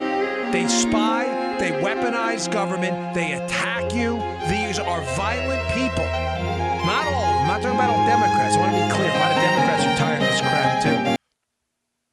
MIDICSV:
0, 0, Header, 1, 5, 480
1, 0, Start_track
1, 0, Key_signature, -4, "minor"
1, 0, Tempo, 429799
1, 1197, Time_signature, 6, 3, 24, 8
1, 1682, Tempo, 447427
1, 5042, Tempo, 428266
1, 12351, End_track
2, 0, Start_track
2, 0, Title_t, "Violin"
2, 0, Program_c, 0, 40
2, 0, Note_on_c, 0, 75, 61
2, 480, Note_on_c, 0, 73, 59
2, 496, Note_off_c, 0, 75, 0
2, 1181, Note_off_c, 0, 73, 0
2, 1188, Note_on_c, 0, 72, 60
2, 1901, Note_off_c, 0, 72, 0
2, 1917, Note_on_c, 0, 72, 55
2, 2629, Note_off_c, 0, 72, 0
2, 2638, Note_on_c, 0, 72, 51
2, 3311, Note_off_c, 0, 72, 0
2, 3361, Note_on_c, 0, 68, 58
2, 3595, Note_off_c, 0, 68, 0
2, 3613, Note_on_c, 0, 72, 61
2, 3838, Note_off_c, 0, 72, 0
2, 3844, Note_on_c, 0, 73, 58
2, 4086, Note_off_c, 0, 73, 0
2, 4092, Note_on_c, 0, 72, 77
2, 4178, Note_off_c, 0, 72, 0
2, 4334, Note_on_c, 0, 77, 69
2, 4419, Note_off_c, 0, 77, 0
2, 4565, Note_on_c, 0, 80, 78
2, 4651, Note_off_c, 0, 80, 0
2, 4779, Note_on_c, 0, 79, 89
2, 5031, Note_on_c, 0, 77, 82
2, 5047, Note_off_c, 0, 79, 0
2, 5269, Note_on_c, 0, 75, 76
2, 5285, Note_off_c, 0, 77, 0
2, 5490, Note_off_c, 0, 75, 0
2, 5497, Note_on_c, 0, 76, 95
2, 6716, Note_on_c, 0, 79, 82
2, 6733, Note_off_c, 0, 76, 0
2, 6971, Note_on_c, 0, 77, 96
2, 6988, Note_off_c, 0, 79, 0
2, 7229, Note_on_c, 0, 80, 90
2, 7246, Note_off_c, 0, 77, 0
2, 7464, Note_on_c, 0, 84, 101
2, 7481, Note_off_c, 0, 80, 0
2, 7685, Note_off_c, 0, 84, 0
2, 7692, Note_on_c, 0, 82, 110
2, 7781, Note_off_c, 0, 82, 0
2, 7933, Note_on_c, 0, 80, 99
2, 8172, Note_off_c, 0, 80, 0
2, 8191, Note_on_c, 0, 79, 97
2, 8281, Note_off_c, 0, 79, 0
2, 8425, Note_on_c, 0, 80, 118
2, 9594, Note_off_c, 0, 80, 0
2, 9618, Note_on_c, 0, 77, 101
2, 9856, Note_on_c, 0, 75, 112
2, 9873, Note_off_c, 0, 77, 0
2, 10093, Note_on_c, 0, 79, 115
2, 10110, Note_off_c, 0, 75, 0
2, 10336, Note_on_c, 0, 82, 120
2, 10353, Note_off_c, 0, 79, 0
2, 10574, Note_on_c, 0, 80, 103
2, 10591, Note_off_c, 0, 82, 0
2, 10802, Note_on_c, 0, 79, 117
2, 10819, Note_off_c, 0, 80, 0
2, 11041, Note_off_c, 0, 79, 0
2, 11051, Note_on_c, 0, 77, 99
2, 11141, Note_off_c, 0, 77, 0
2, 11274, Note_on_c, 0, 75, 127
2, 11513, Note_off_c, 0, 75, 0
2, 11528, Note_on_c, 0, 79, 112
2, 11761, Note_on_c, 0, 80, 101
2, 11778, Note_off_c, 0, 79, 0
2, 11998, Note_off_c, 0, 80, 0
2, 12005, Note_on_c, 0, 79, 114
2, 12095, Note_off_c, 0, 79, 0
2, 12229, Note_on_c, 0, 77, 119
2, 12351, Note_off_c, 0, 77, 0
2, 12351, End_track
3, 0, Start_track
3, 0, Title_t, "Violin"
3, 0, Program_c, 1, 40
3, 0, Note_on_c, 1, 77, 60
3, 494, Note_on_c, 1, 82, 58
3, 511, Note_off_c, 1, 77, 0
3, 1202, Note_on_c, 1, 80, 63
3, 1219, Note_off_c, 1, 82, 0
3, 1922, Note_on_c, 1, 79, 51
3, 1938, Note_off_c, 1, 80, 0
3, 2635, Note_off_c, 1, 79, 0
3, 2641, Note_on_c, 1, 80, 49
3, 3858, Note_off_c, 1, 80, 0
3, 4097, Note_on_c, 1, 68, 82
3, 5476, Note_off_c, 1, 68, 0
3, 5521, Note_on_c, 1, 72, 82
3, 5611, Note_off_c, 1, 72, 0
3, 5759, Note_on_c, 1, 73, 66
3, 5997, Note_off_c, 1, 73, 0
3, 6003, Note_on_c, 1, 72, 62
3, 6959, Note_off_c, 1, 72, 0
3, 6971, Note_on_c, 1, 70, 77
3, 7684, Note_off_c, 1, 70, 0
3, 7689, Note_on_c, 1, 68, 73
3, 8417, Note_on_c, 1, 72, 88
3, 8434, Note_off_c, 1, 68, 0
3, 8650, Note_off_c, 1, 72, 0
3, 8657, Note_on_c, 1, 70, 75
3, 8746, Note_off_c, 1, 70, 0
3, 8895, Note_on_c, 1, 72, 77
3, 8985, Note_off_c, 1, 72, 0
3, 9135, Note_on_c, 1, 68, 83
3, 9845, Note_on_c, 1, 72, 100
3, 9862, Note_off_c, 1, 68, 0
3, 10562, Note_on_c, 1, 70, 93
3, 10579, Note_off_c, 1, 72, 0
3, 11274, Note_off_c, 1, 70, 0
3, 11280, Note_on_c, 1, 68, 105
3, 12008, Note_on_c, 1, 67, 93
3, 12024, Note_off_c, 1, 68, 0
3, 12351, Note_off_c, 1, 67, 0
3, 12351, End_track
4, 0, Start_track
4, 0, Title_t, "Viola"
4, 0, Program_c, 2, 41
4, 0, Note_on_c, 2, 60, 65
4, 480, Note_on_c, 2, 58, 69
4, 497, Note_off_c, 2, 60, 0
4, 1199, Note_on_c, 2, 60, 67
4, 1215, Note_off_c, 2, 58, 0
4, 1911, Note_off_c, 2, 60, 0
4, 1917, Note_on_c, 2, 60, 55
4, 2629, Note_off_c, 2, 60, 0
4, 2638, Note_on_c, 2, 53, 55
4, 3856, Note_off_c, 2, 53, 0
4, 4091, Note_on_c, 2, 65, 49
4, 4217, Note_on_c, 2, 68, 45
4, 4234, Note_off_c, 2, 65, 0
4, 4334, Note_on_c, 2, 65, 46
4, 4350, Note_off_c, 2, 68, 0
4, 4452, Note_on_c, 2, 68, 44
4, 4468, Note_off_c, 2, 65, 0
4, 4561, Note_off_c, 2, 68, 0
4, 4567, Note_on_c, 2, 65, 55
4, 4683, Note_on_c, 2, 68, 47
4, 4699, Note_off_c, 2, 65, 0
4, 4799, Note_on_c, 2, 65, 50
4, 4815, Note_off_c, 2, 68, 0
4, 4914, Note_on_c, 2, 68, 52
4, 4930, Note_off_c, 2, 65, 0
4, 5021, Note_off_c, 2, 68, 0
4, 5027, Note_on_c, 2, 65, 52
4, 5156, Note_on_c, 2, 68, 49
4, 5172, Note_off_c, 2, 65, 0
4, 5271, Note_on_c, 2, 65, 50
4, 5288, Note_off_c, 2, 68, 0
4, 5397, Note_on_c, 2, 68, 48
4, 5414, Note_off_c, 2, 65, 0
4, 5513, Note_off_c, 2, 68, 0
4, 5520, Note_on_c, 2, 72, 50
4, 5643, Note_on_c, 2, 70, 48
4, 5660, Note_off_c, 2, 72, 0
4, 5750, Note_on_c, 2, 72, 51
4, 5767, Note_off_c, 2, 70, 0
4, 5878, Note_on_c, 2, 70, 50
4, 5895, Note_off_c, 2, 72, 0
4, 5996, Note_off_c, 2, 70, 0
4, 6003, Note_on_c, 2, 72, 50
4, 6127, Note_on_c, 2, 70, 50
4, 6143, Note_off_c, 2, 72, 0
4, 6246, Note_on_c, 2, 72, 54
4, 6262, Note_off_c, 2, 70, 0
4, 6363, Note_on_c, 2, 70, 47
4, 6379, Note_off_c, 2, 72, 0
4, 6490, Note_off_c, 2, 70, 0
4, 6497, Note_on_c, 2, 72, 51
4, 6622, Note_on_c, 2, 70, 54
4, 6639, Note_off_c, 2, 72, 0
4, 6742, Note_on_c, 2, 72, 50
4, 6759, Note_off_c, 2, 70, 0
4, 6868, Note_on_c, 2, 70, 46
4, 6885, Note_off_c, 2, 72, 0
4, 6983, Note_off_c, 2, 70, 0
4, 6989, Note_on_c, 2, 65, 57
4, 7105, Note_on_c, 2, 68, 51
4, 7122, Note_off_c, 2, 65, 0
4, 7227, Note_on_c, 2, 65, 57
4, 7243, Note_off_c, 2, 68, 0
4, 7344, Note_on_c, 2, 68, 50
4, 7361, Note_off_c, 2, 65, 0
4, 7459, Note_off_c, 2, 68, 0
4, 7466, Note_on_c, 2, 65, 60
4, 7585, Note_on_c, 2, 68, 53
4, 7602, Note_off_c, 2, 65, 0
4, 7711, Note_on_c, 2, 65, 58
4, 7728, Note_off_c, 2, 68, 0
4, 7828, Note_on_c, 2, 68, 59
4, 7845, Note_off_c, 2, 65, 0
4, 7938, Note_off_c, 2, 68, 0
4, 7945, Note_on_c, 2, 65, 58
4, 8059, Note_on_c, 2, 68, 58
4, 8075, Note_off_c, 2, 65, 0
4, 8186, Note_on_c, 2, 65, 54
4, 8203, Note_off_c, 2, 68, 0
4, 8307, Note_on_c, 2, 68, 51
4, 8324, Note_off_c, 2, 65, 0
4, 8424, Note_off_c, 2, 68, 0
4, 8430, Note_on_c, 2, 68, 64
4, 8544, Note_on_c, 2, 65, 56
4, 8561, Note_off_c, 2, 68, 0
4, 8668, Note_on_c, 2, 68, 63
4, 8684, Note_off_c, 2, 65, 0
4, 8785, Note_on_c, 2, 65, 61
4, 8801, Note_off_c, 2, 68, 0
4, 8895, Note_off_c, 2, 65, 0
4, 8902, Note_on_c, 2, 68, 59
4, 9011, Note_on_c, 2, 65, 56
4, 9028, Note_off_c, 2, 68, 0
4, 9136, Note_on_c, 2, 68, 69
4, 9153, Note_off_c, 2, 65, 0
4, 9245, Note_on_c, 2, 65, 58
4, 9262, Note_off_c, 2, 68, 0
4, 9362, Note_off_c, 2, 65, 0
4, 9369, Note_on_c, 2, 68, 63
4, 9500, Note_on_c, 2, 65, 65
4, 9517, Note_off_c, 2, 68, 0
4, 9612, Note_on_c, 2, 68, 64
4, 9629, Note_off_c, 2, 65, 0
4, 9729, Note_on_c, 2, 65, 62
4, 9746, Note_off_c, 2, 68, 0
4, 9845, Note_off_c, 2, 65, 0
4, 9852, Note_on_c, 2, 60, 71
4, 9941, Note_off_c, 2, 60, 0
4, 10088, Note_on_c, 2, 60, 65
4, 10178, Note_off_c, 2, 60, 0
4, 10325, Note_on_c, 2, 60, 81
4, 10415, Note_off_c, 2, 60, 0
4, 10562, Note_on_c, 2, 58, 65
4, 10652, Note_off_c, 2, 58, 0
4, 10806, Note_on_c, 2, 58, 65
4, 10895, Note_off_c, 2, 58, 0
4, 11048, Note_on_c, 2, 58, 74
4, 11137, Note_off_c, 2, 58, 0
4, 11287, Note_on_c, 2, 60, 79
4, 11376, Note_off_c, 2, 60, 0
4, 11528, Note_on_c, 2, 60, 69
4, 11618, Note_off_c, 2, 60, 0
4, 11761, Note_on_c, 2, 60, 77
4, 11850, Note_off_c, 2, 60, 0
4, 12010, Note_on_c, 2, 61, 77
4, 12100, Note_off_c, 2, 61, 0
4, 12233, Note_on_c, 2, 61, 76
4, 12323, Note_off_c, 2, 61, 0
4, 12351, End_track
5, 0, Start_track
5, 0, Title_t, "Cello"
5, 0, Program_c, 3, 42
5, 11, Note_on_c, 3, 67, 87
5, 253, Note_on_c, 3, 68, 75
5, 270, Note_off_c, 3, 67, 0
5, 488, Note_on_c, 3, 67, 86
5, 505, Note_off_c, 3, 68, 0
5, 722, Note_off_c, 3, 67, 0
5, 727, Note_on_c, 3, 65, 88
5, 948, Note_off_c, 3, 65, 0
5, 954, Note_on_c, 3, 63, 75
5, 1191, Note_off_c, 3, 63, 0
5, 1197, Note_on_c, 3, 60, 70
5, 1435, Note_on_c, 3, 65, 68
5, 1452, Note_off_c, 3, 60, 0
5, 1684, Note_on_c, 3, 68, 72
5, 1700, Note_off_c, 3, 65, 0
5, 1924, Note_on_c, 3, 67, 76
5, 1940, Note_off_c, 3, 68, 0
5, 2157, Note_off_c, 3, 67, 0
5, 2163, Note_on_c, 3, 65, 79
5, 2249, Note_off_c, 3, 65, 0
5, 2399, Note_on_c, 3, 64, 66
5, 2639, Note_off_c, 3, 64, 0
5, 2647, Note_on_c, 3, 65, 62
5, 3841, Note_off_c, 3, 65, 0
5, 4095, Note_on_c, 3, 41, 63
5, 4722, Note_off_c, 3, 41, 0
5, 4807, Note_on_c, 3, 41, 58
5, 5438, Note_off_c, 3, 41, 0
5, 5521, Note_on_c, 3, 40, 60
5, 6165, Note_off_c, 3, 40, 0
5, 6254, Note_on_c, 3, 40, 65
5, 6896, Note_off_c, 3, 40, 0
5, 6981, Note_on_c, 3, 41, 69
5, 7619, Note_off_c, 3, 41, 0
5, 7709, Note_on_c, 3, 41, 70
5, 8340, Note_off_c, 3, 41, 0
5, 8422, Note_on_c, 3, 44, 70
5, 9055, Note_off_c, 3, 44, 0
5, 9142, Note_on_c, 3, 44, 82
5, 9771, Note_off_c, 3, 44, 0
5, 9851, Note_on_c, 3, 51, 77
5, 9940, Note_off_c, 3, 51, 0
5, 10080, Note_on_c, 3, 51, 70
5, 10170, Note_off_c, 3, 51, 0
5, 10319, Note_on_c, 3, 51, 89
5, 10409, Note_off_c, 3, 51, 0
5, 10561, Note_on_c, 3, 49, 82
5, 10651, Note_off_c, 3, 49, 0
5, 10802, Note_on_c, 3, 49, 89
5, 10891, Note_off_c, 3, 49, 0
5, 11030, Note_on_c, 3, 49, 76
5, 11120, Note_off_c, 3, 49, 0
5, 11272, Note_on_c, 3, 48, 89
5, 11362, Note_off_c, 3, 48, 0
5, 11519, Note_on_c, 3, 48, 74
5, 11609, Note_off_c, 3, 48, 0
5, 11757, Note_on_c, 3, 48, 79
5, 11846, Note_off_c, 3, 48, 0
5, 11997, Note_on_c, 3, 46, 84
5, 12087, Note_off_c, 3, 46, 0
5, 12240, Note_on_c, 3, 46, 92
5, 12330, Note_off_c, 3, 46, 0
5, 12351, End_track
0, 0, End_of_file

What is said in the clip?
They spy, they weaponize government, they attack you. These are violent people. Not all of them. I'm not talking about all Democrats. I want to be clear. A lot of Democrats are tired of this crap too.